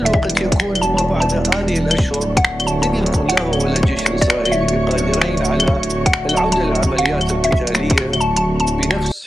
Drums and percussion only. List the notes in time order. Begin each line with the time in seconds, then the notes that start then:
0.06 closed hi-hat
0.14 kick
0.30 closed hi-hat
0.37 finger snap, cabasa
0.52 kick, closed hi-hat
0.60 finger snap, cabasa
0.75 closed hi-hat, claves
0.83 cabasa
0.98 closed hi-hat
1.22 closed hi-hat
1.29 cabasa
1.45 closed hi-hat
1.52 finger snap
1.68 closed hi-hat
1.76 cabasa
1.91 closed hi-hat, claves
1.98 kick
2.14 closed hi-hat
2.21 cabasa
2.37 kick, closed hi-hat
2.45 finger snap
2.60 closed hi-hat, claves
2.68 cabasa
2.83 closed hi-hat
3.06 closed hi-hat
3.14 kick, cabasa
3.29 closed hi-hat
3.37 finger snap
3.53 closed hi-hat, claves
3.60 cabasa
3.76 closed hi-hat
3.83 kick
3.99 closed hi-hat
4.06 finger snap, cabasa
4.22 kick, closed hi-hat
4.30 finger snap, cabasa
4.45 closed hi-hat, claves
4.53 cabasa
4.68 closed hi-hat
4.91 closed hi-hat
4.98 cabasa
5.14 closed hi-hat
5.21 finger snap
5.37 closed hi-hat
5.45 cabasa
5.60 closed hi-hat, claves
5.68 kick
5.83 closed hi-hat
5.90 cabasa
6.06 kick, closed hi-hat
6.13 finger snap
6.29 closed hi-hat, claves
6.37 cabasa
6.52 closed hi-hat
6.75 closed hi-hat
6.83 kick, cabasa
6.98 closed hi-hat
7.06 finger snap
7.21 closed hi-hat, claves
7.29 cabasa
7.44 closed hi-hat
7.52 kick
7.67 closed hi-hat
7.75 finger snap, cabasa
7.90 kick, closed hi-hat
7.98 finger snap, cabasa
8.13 closed hi-hat, claves
8.21 cabasa
8.36 closed hi-hat
8.60 closed hi-hat
8.67 cabasa
8.83 closed hi-hat
8.91 finger snap
9.06 closed hi-hat